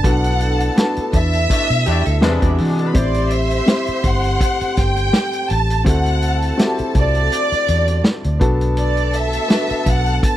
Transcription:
0.00 2.19 A3 medium
0.00 0.70 B3 medium
0.00 2.92 D4 medium
0.00 1.82 A5 loud
0.04 0.69 B1 loud
0.04 0.71 D4 medium
0.04 2.92 E4 medium
0.04 0.71 F#4 medium
0.04 1.83 A4 loud
0.04 0.71 A4 medium
0.04 0.78 F#5 loud
0.04 kick medium
0.04 closed hi-hat medium
0.24 closed hi-hat medium
0.40 closed hi-hat medium
0.60 closed hi-hat medium
0.76 2.09 B3 medium
0.76 2.09 D4 medium
0.76 2.10 F#4 medium
0.76 2.10 A4 medium
0.76 snare loud
0.76 closed hi-hat medium
0.96 muted fingered electric bass stroke soft
0.96 closed hi-hat soft
1.13 1.46 E2 medium
1.13 2.55 E5 loud
1.13 kick medium
1.13 closed hi-hat medium
1.33 closed hi-hat soft
1.50 1.66 B2 medium
1.50 1.66 A3 medium
1.50 1.66 D4 medium
1.50 kick medium
1.50 closed hi-hat loud
1.70 1.85 B2 medium
1.70 closed hi-hat medium
1.86 2.04 E2 medium
1.86 2.02 B2 medium
1.86 2.02 A3 medium
1.86 2.05 B3 medium
1.86 2.02 D4 medium
1.86 2.05 G4 medium
1.86 closed hi-hat medium
2.05 2.23 D2 medium
2.05 2.22 A4 medium
2.05 closed hi-hat medium
2.21 2.40 E2 loud
2.21 2.91 B2 medium
2.21 2.88 C3 medium
2.21 2.91 G#3 medium
2.21 2.95 G#3 medium
2.21 2.88 D4 medium
2.21 2.92 D4 medium
2.21 2.41 E4 medium
2.21 2.30 G4 medium
2.21 2.42 B4 medium
2.21 2.89 B4 medium
2.21 2.41 C5 medium
2.21 2.42 B5 medium
2.21 snare loud
2.21 closed hi-hat medium
2.29 2.42 C4 medium
2.29 2.92 G#4 medium
2.29 2.42 C5 medium
2.41 2.57 E2 medium
2.41 2.50 D4 medium
2.41 2.93 F#4 medium
2.41 2.50 D5 medium
2.41 2.93 D5 medium
2.41 kick medium
2.41 closed hi-hat medium
2.51 2.59 E4 medium
2.51 2.59 E5 medium
2.58 2.92 E3 medium
2.58 2.69 F#4 medium
2.58 2.69 F#5 medium
2.58 open hi-hat medium
2.69 2.79 G#4 medium
2.69 2.78 G#5 medium
2.79 2.87 A4 medium
2.79 2.87 A5 medium
2.79 closed hi-hat medium
2.87 2.95 B4 medium
2.87 2.96 B5 medium
2.94 3.60 A1 loud
2.94 10.37 A3 medium
2.94 3.61 C4 medium
2.94 8.37 C4 medium
2.94 3.61 E4 medium
2.94 3.62 G4 medium
2.94 5.84 G4 medium
2.94 5.46 C5 medium
2.94 3.62 C5 medium
2.94 3.30 D5 medium
2.94 5.46 C6 loud
2.94 kick loud
2.94 closed hi-hat medium
3.14 closed hi-hat medium
3.31 4.05 E5 medium
3.31 closed hi-hat medium
3.51 closed hi-hat medium
3.66 5.00 C4 medium
3.66 5.00 E4 medium
3.66 5.01 G4 medium
3.66 5.01 C5 medium
3.66 snare loud
3.66 closed hi-hat medium
3.87 muted fingered electric bass stroke soft
3.87 closed hi-hat soft
4.03 4.37 G1 medium
4.03 4.78 F#5 loud
4.03 kick medium
4.03 closed hi-hat medium
4.24 closed hi-hat soft
4.41 kick medium
4.41 closed hi-hat medium
4.61 muted fingered electric bass stroke soft
4.61 closed hi-hat soft
4.77 5.10 G1 medium
4.77 5.50 G5 loud
4.77 kick medium
4.77 snare soft
4.77 closed hi-hat medium
4.97 closed hi-hat medium
5.13 snare loud
5.13 closed hi-hat medium
5.33 closed hi-hat medium
5.50 5.83 A1 loud
5.50 5.86 A5 loud
5.50 closed hi-hat medium
5.70 closed hi-hat medium
5.84 6.51 D2 loud
5.84 10.37 D3 medium
5.84 6.52 C4 medium
5.84 6.52 E4 medium
5.84 8.39 E4 medium
5.84 6.53 F#4 medium
5.84 8.39 F#4 medium
5.84 8.01 A4 loud
5.84 6.53 A4 medium
5.84 6.55 F#5 medium
5.84 8.01 A5 loud
5.84 kick medium
5.84 closed hi-hat medium
6.06 closed hi-hat soft
6.22 closed hi-hat medium
6.42 closed hi-hat medium
6.58 7.91 C4 medium
6.58 7.91 E4 medium
6.58 7.92 F#4 medium
6.58 6.67 G4 medium
6.58 snare loud
6.58 closed hi-hat medium
6.67 7.95 A4 medium
6.78 muted fingered electric bass stroke soft
6.78 closed hi-hat soft
6.95 7.28 C2 loud
6.95 8.38 D5 loud
6.95 kick medium
6.95 closed hi-hat medium
7.15 closed hi-hat soft
7.32 closed hi-hat loud
7.52 muted fingered electric bass stroke soft
7.52 closed hi-hat soft
7.68 8.01 E2 medium
7.68 closed hi-hat medium
7.88 closed hi-hat soft
8.04 snare loud
8.04 closed hi-hat medium
8.24 8.39 D2 medium
8.24 closed hi-hat medium
8.39 9.37 B1 medium
8.39 9.39 B3 medium
8.39 10.37 B3 medium
8.39 9.40 D4 medium
8.39 9.40 F#4 medium
8.39 10.37 A4 loud
8.39 9.41 A4 medium
8.39 10.37 A5 loud
8.39 kick loud
8.39 closed hi-hat medium
8.61 closed hi-hat medium
8.77 9.12 D5 medium
8.77 closed hi-hat medium
8.97 closed hi-hat medium
9.13 9.87 E5 loud
9.13 closed hi-hat medium
9.33 closed hi-hat medium
9.48 10.37 B3 medium
9.48 10.37 D4 medium
9.48 10.37 F#4 medium
9.48 10.37 A4 medium
9.48 snare loud
9.48 closed hi-hat medium
9.70 muted fingered electric bass stroke soft
9.70 closed hi-hat soft
9.86 10.19 B1 medium
9.86 10.24 F#5 loud
9.86 kick medium
9.86 closed hi-hat medium
10.06 closed hi-hat soft
10.23 10.37 A5 loud
10.23 kick medium
10.23 closed hi-hat medium

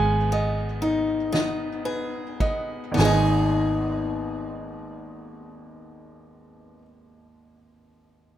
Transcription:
0.00 2.94 G#1 loud
0.00 2.93 G#3 medium
0.00 0.32 B3 medium
0.00 0.81 D#4 medium
0.00 1.81 G#5 medium
0.32 1.32 B3 medium
0.32 1.31 D#5 medium
0.32 ride soft
0.82 3.00 D#4 medium
0.82 2.93 D#4 medium
0.82 ride soft
1.32 2.40 B3 medium
1.32 2.39 D#5 medium
1.32 snare loud
1.32 ride medium
1.85 3.05 G#4 medium
1.85 2.94 B4 medium
1.85 ride soft
2.40 2.94 B3 medium
2.40 2.96 D#5 medium
2.40 kick loud
2.40 ride soft
2.92 6.75 G#1 medium
2.92 6.77 D#2 medium
2.92 6.82 B3 medium
2.96 6.81 G#1 medium
2.96 6.80 D#3 medium
2.96 6.82 B3 soft
2.96 6.83 G#5 medium
2.96 snare loud
2.96 open hi-hat medium
3.00 6.88 D#4 medium
3.00 6.85 G#4 medium
3.00 6.87 D#5 medium
3.05 6.93 G#4 medium

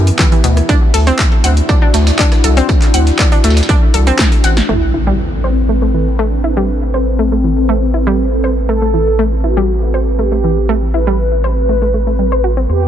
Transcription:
0.00 0.11 F#2 loud
0.00 4.74 A2 medium
0.00 4.74 E3 medium
0.00 0.65 B3 medium
0.00 4.65 E4 medium
0.00 0.65 G4 medium
0.07 closed hi-hat soft
0.19 0.28 E3 medium
0.19 kick loud
0.19 snare loud
0.19 clap loud
0.19 closed hi-hat soft
0.19 tambourine medium
0.32 0.40 E3 medium
0.32 closed hi-hat soft
0.44 0.61 D2 medium
0.44 0.56 B2 medium
0.44 closed hi-hat loud
0.44 tambourine medium
0.57 cross-stick medium
0.57 closed hi-hat soft
0.69 0.74 D4 loud
0.69 4.65 D4 medium
0.69 4.65 F#4 medium
0.69 kick loud
0.69 closed hi-hat soft
0.69 tambourine loud
0.94 1.11 D2 loud
0.94 0.99 A4 medium
0.94 closed hi-hat loud
0.94 open hi-hat medium
1.07 1.18 C4 loud
1.07 closed hi-hat soft
1.19 kick loud
1.19 snare loud
1.19 clap loud
1.19 closed hi-hat soft
1.19 tambourine medium
1.32 closed hi-hat soft
1.44 1.61 D2 medium
1.44 1.53 F#5 medium
1.44 closed hi-hat loud
1.44 tambourine medium
1.57 closed hi-hat soft
1.69 1.78 D4 medium
1.69 kick loud
1.69 closed hi-hat soft
1.69 tambourine medium
1.82 1.90 D4 medium
1.94 2.11 D2 medium
1.94 2.06 A3 medium
1.94 snare loud
1.94 closed hi-hat loud
1.94 tambourine medium
2.07 snare loud
2.07 closed hi-hat soft
2.07 tambourine medium
2.19 2.24 D4 loud
2.19 kick loud
2.19 snare loud
2.19 clap loud
2.19 closed hi-hat soft
2.19 tambourine medium
2.32 cross-stick medium
2.32 snare loud
2.32 closed hi-hat soft
2.32 tambourine medium
2.44 2.61 C2 medium
2.44 2.49 A4 medium
2.44 closed hi-hat loud
2.44 tambourine medium
2.57 2.68 C4 loud
2.57 closed hi-hat soft
2.69 kick loud
2.69 closed hi-hat soft
2.69 tambourine medium
2.82 snare soft
2.82 clap soft
2.82 closed hi-hat medium
2.94 3.11 D2 medium
2.94 3.03 F#5 medium
2.94 closed hi-hat loud
2.94 tambourine medium
3.07 snare soft
3.07 closed hi-hat soft
3.19 3.28 D4 medium
3.19 kick loud
3.19 cross-stick medium
3.19 snare loud
3.19 clap loud
3.19 closed hi-hat soft
3.19 tambourine medium
3.32 3.40 D4 medium
3.32 closed hi-hat soft
3.44 3.61 D2 loud
3.44 3.56 A3 medium
3.44 snare medium
3.44 closed hi-hat loud
3.44 tambourine medium
3.50 snare medium
3.50 tambourine medium
3.57 snare medium
3.57 closed hi-hat soft
3.57 tambourine medium
3.63 snare medium
3.63 tambourine medium
3.69 3.74 D4 loud
3.69 kick loud
3.69 closed hi-hat soft
3.69 tambourine loud
3.94 4.11 C2 loud
3.94 3.99 A4 medium
3.94 closed hi-hat loud
3.94 tambourine medium
4.07 4.18 C4 loud
4.07 cross-stick medium
4.07 closed hi-hat soft
4.19 kick loud
4.19 snare loud
4.19 clap loud
4.19 closed hi-hat soft
4.19 tambourine medium
4.32 closed hi-hat soft
4.44 4.61 A1 medium
4.44 4.53 F#5 medium
4.44 closed hi-hat loud
4.44 tambourine medium
4.57 snare medium
4.57 closed hi-hat soft
4.69 12.67 A1 medium
4.69 4.74 A3 loud
4.69 12.65 C4 medium
4.69 5.34 E4 loud
4.69 12.65 A4 medium
4.69 12.87 B4 medium
4.69 impact medium
4.94 4.99 E4 medium
5.07 5.18 G3 loud
5.44 6.09 C4 medium
5.44 5.53 C5 medium
5.69 5.78 A3 medium
5.82 5.90 A3 medium
5.94 6.06 E3 medium
6.19 6.24 A3 loud
6.19 6.84 D4 medium
6.44 6.49 E4 medium
6.57 6.68 G3 loud
6.94 8.59 C4 loud
6.94 7.03 C5 medium
7.19 7.28 A3 medium
7.32 7.40 A3 medium
7.44 7.56 E3 medium
7.69 7.74 A3 loud
7.94 7.99 E4 medium
8.07 8.18 G3 loud
8.44 8.53 C5 medium
8.69 8.78 A3 medium
8.69 9.34 A4 loud
8.82 8.90 A3 medium
8.94 9.06 E3 medium
9.19 9.24 A3 loud
9.44 9.49 E4 medium
9.44 10.09 F#4 medium
9.57 9.68 G3 loud
9.94 10.03 C5 medium
10.19 10.28 A3 medium
10.19 10.84 G4 medium
10.32 10.40 A3 medium
10.44 10.56 E3 medium
10.69 10.74 A3 loud
10.94 10.99 E4 medium
10.94 12.59 B4 medium
11.07 11.18 G3 medium
11.44 11.53 C5 medium
11.69 11.78 A3 medium
11.82 11.90 A3 medium
11.94 12.06 A3 medium
12.07 12.18 A3 medium
12.19 12.31 G3 medium
12.32 12.37 C5 medium
12.44 12.53 F#4 medium
12.57 12.65 C4 medium
12.69 12.87 E2 medium
12.69 12.87 G3 medium
12.69 12.87 E4 medium
12.69 12.87 G4 loud

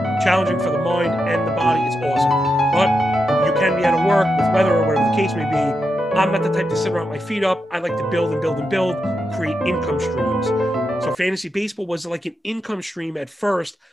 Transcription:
0.00 0.36 G#2 medium
0.00 1.00 B3 soft
0.05 0.19 F#5 medium
0.17 0.32 E5 medium
0.33 0.48 D5 medium
0.46 0.92 B2 medium
0.46 0.61 C#5 medium
0.61 0.75 D5 medium
0.75 0.89 C#5 medium
0.90 1.04 B4 medium
1.04 1.50 A2 medium
1.04 2.12 C#4 soft
1.04 1.18 E5 medium
1.18 1.32 D5 medium
1.34 1.47 C#5 medium
1.47 1.61 E5 medium
1.60 2.06 B2 medium
1.60 1.98 G#5 loud
2.02 2.16 F#5 medium
2.16 2.61 C#3 medium
2.16 3.25 C#4 soft
2.16 2.30 A5 loud
2.31 2.44 B5 medium
2.45 2.58 A5 loud
2.59 2.73 G#5 medium
2.73 3.18 A2 medium
2.73 2.86 F#5 loud
2.86 3.00 G#5 medium
3.00 3.14 F#5 medium
3.13 3.28 E5 medium
3.28 3.74 D3 medium
3.28 3.81 B3 soft
3.28 3.42 D5 loud
3.42 3.56 C#5 medium
3.56 3.70 B4 medium
3.69 3.84 E5 medium
3.83 4.30 E3 medium
3.83 4.37 B3 soft
3.83 3.98 G#5 loud
3.98 4.12 F#5 medium
4.10 4.26 E5 medium
4.25 4.40 F#5 medium
4.39 4.86 A2 medium
4.39 4.93 C#4 soft
4.39 4.54 E5 loud
4.54 4.69 D5 medium
4.68 4.83 C#5 medium
4.83 4.98 E5 medium
4.96 5.43 A2 medium
4.96 5.51 B3 soft
4.96 5.36 G#5 loud
5.40 5.55 F#5 medium
5.53 6.01 D3 medium
5.53 6.08 A3 soft
5.53 5.83 E5 medium
5.82 5.98 D5 medium
5.98 6.13 B4 medium
6.11 6.60 E3 medium
6.11 6.67 G#3 soft
6.11 6.27 C#5 medium
6.27 6.42 B4 medium
6.40 6.56 A4 medium
6.55 6.71 B4 medium
6.71 7.13 A2 soft
6.71 7.19 A3 soft
6.71 7.19 C#4 soft
6.71 7.56 A4 medium
7.89 8.35 A2 soft
7.89 8.99 A3 soft
7.89 8.04 C5 medium
8.03 8.18 B4 medium
8.17 8.32 A4 medium
8.32 8.47 C5 medium
8.46 8.93 C3 soft
8.46 8.61 E5 medium
8.61 8.75 F5 medium
8.74 8.89 E5 medium
8.89 9.04 D5 medium
9.03 9.49 G#2 soft
9.03 10.14 B3 soft
9.03 9.18 E5 medium
9.18 9.32 F5 medium
9.32 9.46 E5 medium
9.46 9.60 D5 medium
9.60 10.06 E2 soft
9.60 9.75 C5 medium
9.74 9.89 B4 medium
9.88 10.03 A4 medium
10.02 10.17 B4 medium
10.18 10.64 A2 soft
10.18 11.15 C4 soft
10.18 10.32 C5 medium
10.32 10.46 B4 medium
10.46 10.60 A4 medium
10.60 10.74 C5 medium
10.74 11.15 B2 medium
10.74 10.89 E5 medium
10.89 11.03 D5 medium
11.03 11.15 C5 medium

